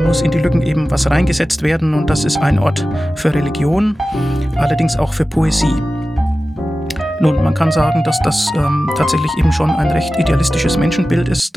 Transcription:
X:1
M:4/4
L:1/8
Q:"Swing" 1/4=147
K:Eb
V:1 name="Grand piano"
c6 z2 | z3 g3 e2 | z3 g3 f2 | z3 b3 g2 |
z2 e c _d e f _g | g b d' _c' [c'=c'] b a g | f _f d _c3 z2 |]
V:2 name="Grand piano" clef=bass
[D,A,C]4- [D,A,C] [D,A,C] z2 | z [D,F,G,]4 [F,G,D] z2 | [F,G,D] z3 [F,G,D] z3 | z3 [F,B,D]3 z2 |
[F,G,_D] z6 z | z3 [G,B,C] z4 | [F,C_F]4 [=F,=B,D]3 z |]
V:3 name="Upright bass" clef=bass
B,,,2 _C,, z =C,,2 D,,2 | E,, z A,, z G,,2 F,, z | E,,2 D,, z C,,2 B,,,2 | G,,,2 A,,,2 B,,,2 D,,2 |
E,,2 F,,2 G,,2 B,,2 | A,,2 G,,2 F,, z E,,2 | D,,2 C,,2 G,,, z =B,,,2 |]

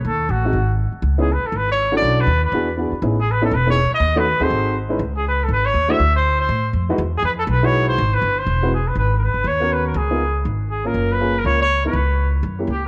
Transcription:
X:1
M:4/4
L:1/16
Q:"Swing" 1/4=242
K:F#mix
V:1 name="Trumpet"
=A4 F8 z4 | [K:C#m] z2 G2 B2 A2 B2 c4 =d2- | =d2 B4 B6 z4 | z2 G2 B2 A2 B2 c4 d2- |
d2 B4 ^B6 z4 | z2 G2 B2 A2 B2 c4 e2- | e2 =c4 c6 z4 | z2 G2 B2 A2 B2 c4 ^B2- |
^B2 =B4 ^B6 G2 =B2 | [K:G#m] B3 A B4 c4 B2 A2 | G8 z4 G2 A2- | A2 B4 A2 c2 c4 B2- |
B6 z6 =G2 z2 |]
V:2 name="Upright piano"
z6 [G,^B,DF]2 z8 | [K:C#m] z2 [B,CDEG]2 z8 z2 [C=DEFA]2- | [C=DEFA]4 z4 [B,DEFG]2 z2 [B,DEFG]2 z2 | [B,CDEG]2 z4 [B,CDEA]2 z2 [B,CDEG]2 z4 |
z2 [A,CDFA]2 z2 [^B,DFGA]6 z2 [G,CDE=B]2 | z12 z2 [A,=DEF^B]2 | z12 z2 [G,DEFB]2 | z8 z2 [G,DEFB]6 |
z8 z2 [G,^B,EF=B]2 z4 | [K:G#m] z8 z2 [B,CFA]6 | z2 [B,D^EA]2 z8 z2 [A,CEA]2- | [A,C^EA]4 [A,CEG]2 z2 [A,CEA]2 z4 [B,D=EB]2 |
z8 z2 [A,CE=G]2 z4 |]
V:3 name="Upright bass" clef=bass
D,,4 =A,,,4 G,,,6 z2 | [K:C#m] C,,6 z2 G,,,8 | B,,,4 D,,4 E,,6 z2 | A,,,8 E,,,6 z2 |
D,,6 D,,2 G,,,8 | C,,8 G,,,4 D,,4 | =D,,8 A,,4 ^E,,4 | E,,4 ^E,,4 B,,,8 |
G,,,4 =G,,,4 E,,,8 | [K:G#m] G,,,6 =G,,,2 D,,8 | C,,8 G,,,8 | F,,,8 C,,8 |
C,,8 F,,4 C,,4 |]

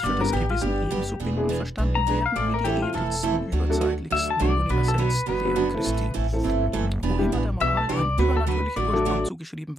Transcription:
X:1
M:4/4
L:1/8
Q:"Swing" 1/4=206
K:Ador
V:1 name="Pedal steel guitar"
d _B G =F G4 | z4 z _b2 =f | d _B G =F A4 | z4 e a d2 |
B A B2 B4- | B2 z6 | z4 e a d2 | B A B2 d4 |]
V:2 name="Upright piano"
z [G,B,DGB] z6 | z [^G,B,DE^G] z6 | z2 [E,A,CEA]3 z [E,A,CEc] z | z [F,A,DFA] z6 |
z4 z [F,B,DFB] z [E,A,CEA] | z3 [E,A,CEA]3 z2 | z [G,B,DEG] z6 | z4 z [F,A,DFA]3 |]
V:3 name="Steel-string acoustic guitar"
[D,G,B,DG] z [D,G,B,DG] z [D,G,B,DG] z [D,G,B,DG] z | [E,B,D^G] z [E,B,DG] z [E,B,DG] z [E,B,DG] z | [E,A,CEA] z [E,A,CEA] z [E,A,CEA] z [E,A,CEA] z | [D,F,A,DF] z [D,F,A,DF] z [D,F,A,DF] z [D,F,A,DF] z |
[B,,F,B,DF] z [B,,F,B,DF] z [B,,F,B,DF] z [B,,F,B,DF] z | [E,A,CEA] z [E,A,CEA] z [E,A,CEA] z [E,A,CEA] z | [E,B,DG] z [E,B,DG] z [E,B,DG] z [E,B,DG] z | [D,F,A,DF] z [D,F,A,DF] z [D,F,A,DF] z [D,F,A,DF] z |]
V:4 name="Upright bass" clef=bass
G,,,2 A,,,2 G,,,2 F,,,2 | E,,,4 B,,,4 | A,,,4 E,,,4 | D,,4 D,,2 C,,2 |
B,,,4 F,,,4 | A,,,2 A,,,2 G,,,2 F,,,2 | E,,,2 A,,,2 B,,,2 C,,2 | D,,4 A,,,4 |]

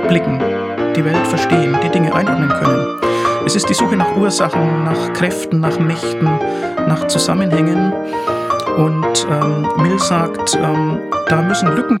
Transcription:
X:1
M:2/4
L:1/16
Q:"Swing 16ths" 1/4=80
K:Eb
V:1 name="Upright piano"
[Fcf]4 z2 [=A=a] [Gg] | [Ff] [Aa]2 [cc'] [ff'] [ee'] [dd']2 | [cc'] [dd']2 [cc'] [Bb] [Aa]2 [cc'] | [Bgb]8- |
[Bgb] [Aa] [Gg] [Ff] [Ee] [Dd] [Cc] [Dd] | [Ee] [Gg]2 [Bb] [ee'] [dd'] [cc']2 | [Bfb]2 [dd'] [Bb] [cc'] [dd']2 [Bb] | [Gg] [Bb]2 [dd'] [gg'] [ff'] [ee']2 |]
V:2 name="Upright piano" clef=bass
[F,,=A,]2 [G,,B,]2 [B,,D]2 [=A,,C]2 | B,,2 [F,B,D]2 F,,2 [F,B,D]2 | B,,2 [F,B,D]2 F,,2 [F,B,D]2 | [B,,,B,,]2 [B,,,B,,]2 [G,B,E]2 [B,,,B,,]2 |
B,,2 [F,B,D]2 F,,2 [F,B,D]2 | E,2 [G,B,E]2 B,,2 [G,B,E]2 | B,,2 [A,B,D]2 F,,2 [A,B,D]2 | E,2 [G,B,E]2 B,,2 [G,B,E]2 |]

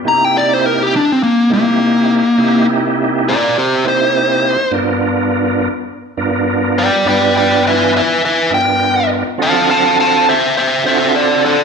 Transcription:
X:1
M:4/4
L:1/16
Q:"Swing 16ths" 1/4=103
K:C
V:1 name="Lead electric guitar"
_b g d c _B G D C _B,2 B,6- | _B,2 z4 [_Bd]2 [Gc]2 c6 | z12 z2 [dg]2 | [dg]2 [dg]2 [Be]2 [Be]2 [Be]2 g4 z2 |
[^ea]2 [ea]2 [ea]2 [c=e]2 [ce]2 [ce]2 [Ad]2 [Ad]2 |]
V:2 name="Tonewheel organ"
[C,_B,^DEG]6 z4 [C,B,DEG]4- [C,B,DEG] z | [C,_B,^DEG]6 z4 [C,B,DEG]4- [C,B,DEG] z | [G,,B,DF^A]6 z4 [G,,B,DFA]4- [G,,B,DFA] z | [G,,B,DFB]6 z4 [G,,B,DF^A]4- [G,,B,DFA] z |
[D,C^E^FA]6 z4 [D,CEFA]4- [D,CEFA] z |]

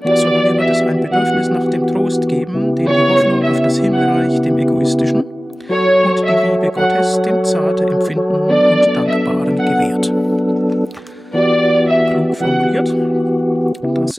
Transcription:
X:1
M:4/4
L:1/16
Q:"Swing 16ths" 1/4=85
K:Edor
V:1 name="Violin section"
d3 e z2 f z8 z | c3 e z2 f z8 z | c3 e z2 f z8 z | d3 e z2 f z8 z |
d3 e z2 f z8 z |]
V:2 name="Tonewheel organ"
[E,B,FG]6 [E,B,FG]8 [C,B,EG]2 | [C,B,EG]2 [C,B,EG]8- [C,B,EG]3 z3 | [F,FAc]6 [F,FAc]8 [F,FAc]2 | [F,B,DA]2 [F,B,DA]8- [F,B,DA]3 z3 |
[E,B,FG]6 [E,B,FG]8 [C,B,EG]2 |]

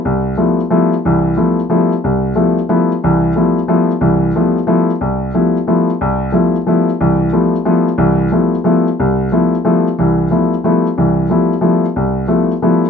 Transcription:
X:1
M:3/4
L:1/8
Q:"Swing" 1/4=181
K:Flyd
V:1 name="Grand piano"
C,,2 [F,G,A,B,E] z [F,G,A,B,E] z | [C,,E,]2 [F,G,A,B,E] z [F,G,A,B,E] z | C,,2 [F,G,A,B,E] z [F,G,A,B,E] z | [C,,E,]2 [F,G,A,B,E] z [F,G,A,B,E] z |
[C,,E,]2 [F,G,A,B,E] z [F,G,A,B,E] z | C,,2 [F,G,A,B,E] z [F,G,A,B,E] z | C,,2 [F,G,A,B,E] z [F,G,A,B,E] z | [C,,E,]2 [F,G,A,B,E] z [F,G,A,B,E] z |
[C,,E,]2 [F,G,A,B,E] z [F,G,A,B,E] z | C,,2 [F,G,A,B,E] z [F,G,A,B,E] z | [C,,E,]2 [F,G,A,B,E] z [F,G,A,B,E] z | [C,,E,]2 [F,G,A,B,E] z [F,G,A,B,E] z |
C,,2 [F,G,A,B,E] z [F,G,A,B,E] z |]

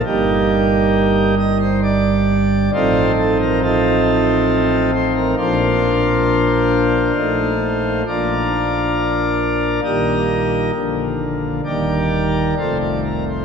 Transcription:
X:1
M:3/4
L:1/16
Q:1/4=67
K:Bb
V:1 name="Pipe organ"
[B,EG]6 e c d4 | [FAc]2 A B [EFA]6 c B | [Fc]12 | [FBd]8 [GBe]4 |
z4 [GBd]4 [FAc] d B c |]
V:2 name="Pipe organ" clef=bass
[G,,,G,,G,]12 | [A,,,A,,F,CE]12 | [B,,,B,,F,B,D]8 [B,,,B,,F,A,E]4 | [B,,,B,,F,B,D]8 [B,,,B,,E,G,B,]4 |
[B,,,B,,D,F,B,]4 [E,,,E,,E,G,B,]4 [F,,,C,,F,,C,F,A,]4 |]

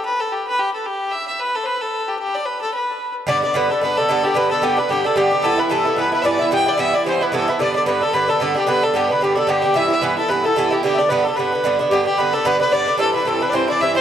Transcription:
X:1
M:4/4
L:1/16
Q:"Swing" 1/4=222
K:G
V:1 name="Accordion"
z16 | z16 | z16 | d2 d2 B2 A2 B2 A4 G2 |
B2 A2 G2 B2 G2 A2 G4 | A2 B2 A4 B2 B2 d2 e2 | g2 d2 e2 d2 c3/2 c/2 B2 A4 | d2 d2 B2 A2 B2 A4 G2 |
B2 A2 G2 B2 G2 A2 G4 | e4 B2 A2 B2 A4 G2 | G3/2 e/2 d2 B2 A2 B6 z2 | G2 G2 B2 A2 B2 B2 d4 |
A2 B2 A2 B2 c2 d2 e2 c2 |]
V:2 name="Fiddle"
B2 A2 G2 B2 G2 A2 G4 | e2 e2 B2 A3/2 c/2 B2 A4 G2 | G2 d2 B2 A2 B6 z2 | d2 d2 B2 A2 B2 A4 G2 |
B2 A2 G2 B2 G2 A2 G4 | A2 B2 A4 B2 B3/2 e/2 d2 e2 | g2 d2 e2 d2 c2 B2 A2 B2 | d2 d2 B2 A2 B2 A4 G2 |
B2 A2 G2 B2 G2 A2 G4 | e2 e2 B2 A2 B2 A4 G2 | G2 d2 B2 A2 B6 z2 | G2 G2 B2 A2 B2 B2 d4 |
A2 B2 A2 B3/2 d/2 c2 d2 e2 c2 |]
V:3 name="Bouzouki"
z16 | z16 | z16 | [G,,D,B,D]2 [D,B,D]2 [G,,D,B,D]2 [D,B,D]2 [G,,D,B,D]2 [D,B,D]2 [G,,D,B,D]2 [D,B,D]2 |
[G,,D,B,D]2 [D,B,D]2 [G,,D,B,D]2 [D,B,D]2 [G,,D,B,D]2 [D,B,D]2 [G,,D,B,D]2 [D,B,D]2 | [G,,E,B,E]2 [E,B,E]2 [G,,E,B,E]2 [E,B,E]2 [G,,E,B,E]2 [E,B,E]2 [G,,E,B,E]2 [E,B,E]2 | [G,,E,B,E]2 [E,B,E]2 [G,,E,B,E]2 [E,B,E]2 [G,,E,B,E]2 [E,B,E]2 [G,,E,B,E]2 [E,B,E]2 | [G,,D,B,D]2 [D,B,D]2 [G,,D,B,D]2 [D,B,D]2 [G,,D,B,D]2 [D,B,D]2 [G,,D,B,D]2 [D,B,D]2 |
[G,,D,B,D]2 [D,B,D]2 [G,,D,B,D]2 [D,B,D]2 [G,,D,B,D]2 [D,B,D]2 [G,,D,B,D]2 [D,B,D]2 | [G,,E,B,E]2 [E,B,E]2 [G,,E,B,E]2 [E,B,E]2 [G,,E,B,E]2 [E,B,E]2 [G,,E,B,E]2 [E,B,E]2 | [G,,D,B,D]2 [D,B,D]2 [G,,D,B,D]2 [D,B,D]2 [G,,D,B,D]2 [D,B,D]2 [G,,D,B,D]2 [D,B,D]2 | [G,,D,B,D]2 [D,B,D]2 [G,,D,B,D]2 [D,B,D]2 [G,,D,B,D]2 [D,B,D]2 [G,,D,B,D]2 [D,B,D]2 |
[G,,E,CE]2 [E,CE]2 [G,,E,CE]2 [E,CE]2 [G,,E,CE]2 [E,CE]2 [G,,E,CE]2 [CE]2 |]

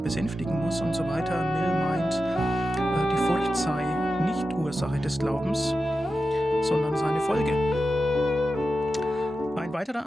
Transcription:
X:1
M:12/8
L:1/8
Q:3/8=49
K:Bm
V:1 name="Alto saxophone"
z E2 F2 E F G2 F3 | z E2 A2 G A B2 A3 |]
V:2 name="Grand piano"
^A,,, [F,C] C C [F,C] C B,,, [F,D] [B,D] [B,D] [F,D] [B,D] | C,, [A,E] E E [A,E] E D,, [A,F] [DF] [DF] [A,F] [DF] |]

